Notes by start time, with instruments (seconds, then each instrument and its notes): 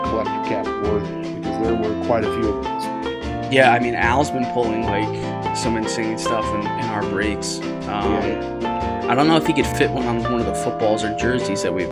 Already playing: hollow-body jazz guitar C5
0.01 upright bass A2, nylon-string guitar A2, vibraphone C4 G4, kick, cross-stick, snare, shaker
0.05 nylon-string guitar G3 C4 E4, vibraphone A4 E5
0.24 hollow-body jazz guitar A4, snare, shaker
0.43 nylon-string guitar G3 C4 E4, cross-stick, snare, shaker
0.63 hollow-body jazz guitar G4, kick, snare, shaker
0.83 upright bass E2, nylon-string guitar E3 G3 C4 E4, kick, snare, shaker
1.03 snare, shaker
1.23 vibraphone E5, cross-stick, snare, shaker
1.43 nylon-string guitar A3 C4 E4, vibraphone G5, kick, snare, shaker
1.60 upright bass F2, vibraphone C4 A4, kick, snare, shaker
1.64 nylon-string guitar F3, vibraphone E5
1.68 hollow-body jazz guitar F4
1.82 nylon-string guitar A3 C4 E4, cross-stick, snare, shaker
1.87 hollow-body jazz guitar E4
2.02 snare, shaker
2.22 nylon-string guitar A3 C4 E4, kick, snare, shaker
2.26 hollow-body jazz guitar G4
2.42 upright bass C2, nylon-string guitar C3, kick, cross-stick, snare, shaker
2.62 hollow-body jazz guitar A4, snare, shaker
2.81 nylon-string guitar A3 C4 E4, snare, shaker
3.02 hollow-body jazz guitar A#4, kick, snare, shaker
3.20 upright bass A#1, nylon-string guitar A#2 A3 D4 F4, vibraphone A#3 D4 F4, kick, cross-stick, snare, shaker
3.25 vibraphone F5
3.42 snare, shaker
3.61 nylon-string guitar A3 D4 F4, cross-stick, snare
3.81 kick, snare, shaker
4.01 upright bass F2, nylon-string guitar F3 A3 D4 F4, kick, snare, shaker
4.21 vibraphone F5, snare, shaker
4.42 vibraphone A5, cross-stick, snare
4.62 nylon-string guitar G3 C4 E4, kick, snare, shaker
4.80 upright bass A1, nylon-string guitar A2, vibraphone E4 C5 A5, kick, snare, shaker
4.85 hollow-body jazz guitar A4, vibraphone G5
5.01 cross-stick, snare, shaker
5.07 hollow-body jazz guitar G4
5.22 nylon-string guitar G3 C4 E4, snare
5.42 kick, snare, shaker
5.46 hollow-body jazz guitar A4
5.62 upright bass E2, nylon-string guitar E3, kick, cross-stick, snare, shaker
5.82 nylon-string guitar G3 C4 E4, hollow-body jazz guitar A#4, snare, shaker
6.02 snare
6.21 kick, snare, shaker
6.26 hollow-body jazz guitar C5
6.41 upright bass A1, nylon-string guitar A2 G3 C4 E4, kick, cross-stick, snare, shaker
6.61 snare, shaker
6.66 hollow-body jazz guitar A4
6.81 cross-stick, snare, shaker
7.00 nylon-string guitar G3 C4 E4, hollow-body jazz guitar G4, kick, snare, shaker
7.21 upright bass E2, nylon-string guitar E3, kick, snare, shaker
7.41 snare, shaker
7.61 nylon-string guitar G3 C4 E4, cross-stick, snare, shaker
7.81 kick, snare, shaker
7.99 upright bass C2, nylon-string guitar C3 A#3 D4 F4, vibraphone A#3 D4 C5, kick, snare, shaker
8.05 hollow-body jazz guitar G4, vibraphone F5
8.20 nylon-string guitar A#3 D4 F4, hollow-body jazz guitar F4, cross-stick, snare, shaker
8.41 snare
8.60 nylon-string guitar A#3 D4 F4, kick, snare, shaker
8.65 hollow-body jazz guitar A4
8.80 upright bass G2, nylon-string guitar G3 A#3 D4 F4, kick, cross-stick, snare, shaker
9.00 hollow-body jazz guitar G4, snare, shaker
9.20 nylon-string guitar A#3 D4 F4, snare
9.40 kick, snare, shaker
9.45 hollow-body jazz guitar A4
9.59 upright bass B1, nylon-string guitar B2 A3 D4 F4, vibraphone D4 A4, kick, cross-stick, snare, shaker
9.63 vibraphone B4 F5
9.79 snare, shaker
9.99 nylon-string guitar A3 D4 F4, cross-stick, snare, shaker
10.19 kick, snare, shaker
10.25 hollow-body jazz guitar D5
10.39 upright bass E2, nylon-string guitar E3 G#3 D4 F4, vibraphone G#4 D5, kick, snare, shaker
10.44 vibraphone F5
10.58 snare, shaker
10.80 nylon-string guitar G#3 D4 F4, cross-stick, snare
10.99 kick, snare, shaker
11.19 upright bass A1, nylon-string guitar A3 C4 G4 B4, kick, snare, shaker
11.23 vibraphone D5
11.39 nylon-string guitar C4 G4 B4, cross-stick, snare, shaker
11.59 upright bass A1, vibraphone C5, snare
11.79 vibraphone B4, kick, snare, shaker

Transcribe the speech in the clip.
collector cap worthy because there were quite a few of them this week. Yeah, I mean Al's been pulling like some insane stuff in in our breaks. Um, yeah, yeah. I don't know if he could fit one on one of the footballs or jerseys that we've